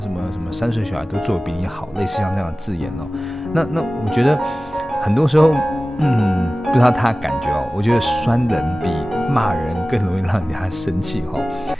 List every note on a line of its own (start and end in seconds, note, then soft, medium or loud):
0.00 0.14 D#2 medium
0.00 0.13 A#2 soft
0.00 0.18 D#3 soft
0.00 0.18 F#3 medium
0.00 0.19 F#4 medium
0.00 0.19 G#4 medium
0.00 0.19 A#4 medium
0.00 0.19 D#5 medium
0.00 0.19 F5 medium
0.00 0.19 F#5 medium
0.18 2.77 G#2 medium
0.50 1.45 D#3 soft
0.82 2.09 C#4 soft
1.14 2.43 D#4 soft
1.14 1.92 G#4 soft
1.14 1.92 F5 medium
1.46 2.76 D#3 soft
1.96 2.13 A#4 medium
1.96 2.12 F#5 medium
2.12 2.61 C#5 medium
2.12 2.60 G#5 medium
2.81 5.35 F#2 soft
3.13 4.09 C#3 soft
3.45 4.71 F#3 soft
3.76 5.04 A#3 soft
3.76 4.08 G#4 medium
3.76 4.10 F5 medium
4.07 5.35 C#3 soft
4.07 4.25 A#4 medium
4.07 4.25 F#5 medium
4.22 4.40 C5 medium
4.22 4.39 G#5 medium
4.39 4.72 C#5 medium
4.39 4.71 A#5 medium
4.73 4.90 C#5 medium
4.73 4.91 A#5 medium
4.89 5.36 C5 medium
4.89 5.39 G#5 medium
5.37 7.86 C#2 soft
5.37 5.54 C#5 medium
5.37 5.53 A#5 medium
5.53 6.00 C5 medium
5.53 6.04 G#5 medium
5.71 6.66 C#3 soft
6.01 7.26 F#3 soft
6.01 6.18 A#4 medium
6.01 6.17 F#5 medium
6.18 6.64 A#4 medium
6.18 6.68 F#5 medium
6.36 7.56 A#3 medium
6.65 7.87 C#3 soft
6.65 6.81 C#5 medium
6.65 6.82 G#5 medium
6.81 7.25 A#4 medium
6.81 7.25 F#5 medium
7.28 7.44 C#5 medium
7.28 7.44 A#5 medium
7.43 7.87 C5 medium
7.43 7.91 G#5 medium
7.89 10.35 D#2 medium
7.89 8.05 C#5 medium
7.89 8.05 A#5 medium
8.04 8.48 C5 medium
8.04 8.52 G#5 loud
8.22 9.13 A#2 soft
8.49 9.73 D#3 soft
8.49 8.79 A#4 medium
8.49 8.82 F#5 medium
8.81 10.04 F#3 medium
8.81 9.11 G#4 medium
8.81 9.13 F5 medium
9.11 10.36 A#2 soft
9.11 9.41 A#4 medium
9.11 9.44 F#5 medium
9.43 9.73 C5 medium
9.43 9.76 G#5 medium
9.75 10.20 A#4 soft
9.75 10.20 F#5 medium
10.41 11.74 G#2 medium
10.72 11.67 D#3 soft
11.03 11.74 F#3 soft
11.36 11.74 C#4 soft
11.36 11.67 G#4 medium
11.36 11.69 F5 medium
11.67 11.74 D#3 soft
11.67 11.74 C#5 medium
11.67 11.74 F#5 medium